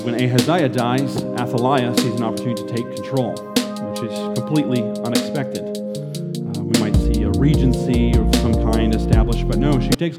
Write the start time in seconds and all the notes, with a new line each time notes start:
Already playing: C3 G3 D#4 C5 D5
0.19 closed hi-hat
0.38 snare, closed hi-hat
0.58 closed hi-hat
0.78 closed hi-hat
0.98 closed hi-hat
1.18 closed hi-hat
1.38 closed hi-hat
1.58 closed hi-hat
1.78 closed hi-hat
1.97 snare, closed hi-hat
2.17 closed hi-hat
2.37 closed hi-hat
2.57 closed hi-hat
2.77 G#3 G#4 D#5, closed hi-hat
2.97 closed hi-hat
3.17 closed hi-hat
3.37 closed hi-hat
3.56 snare, closed hi-hat
3.76 closed hi-hat
3.96 closed hi-hat
4.16 closed hi-hat
4.36 closed hi-hat
4.56 closed hi-hat
4.76 closed hi-hat
4.95 closed hi-hat
5.05 closed hi-hat
5.15 snare, closed hi-hat
5.35 closed hi-hat
5.55 closed hi-hat
5.75 closed hi-hat
5.95 D3 D4 F4 A#4, closed hi-hat
6.15 F3, closed hi-hat
6.35 A#3, closed hi-hat
6.54 D4, closed hi-hat
6.74 D5, snare, closed hi-hat
6.94 A#1 D4, kick, closed hi-hat
7.14 A#3, closed hi-hat
7.24 F2
7.34 F3, closed hi-hat
7.39 A#1
7.54 A#1 D3, closed hi-hat
7.74 F3, closed hi-hat
7.93 A#1 A#3, closed hi-hat
8.13 A#1 D4, kick, closed hi-hat
8.33 D5, snare, closed hi-hat
8.43 F2
8.53 A#1 D4, closed hi-hat
8.73 A#3, closed hi-hat
8.93 F3, closed hi-hat
9.13 F1 C3 F3 G#4 C5, kick, closed hi-hat
9.32 F3, closed hi-hat
9.53 G#3, closed hi-hat
9.72 C4, closed hi-hat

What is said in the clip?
when Ahaziah dies, Athaliah sees an opportunity to take control which is completely unexpected. Uh, we might see a regency of some kind established, but no, she takes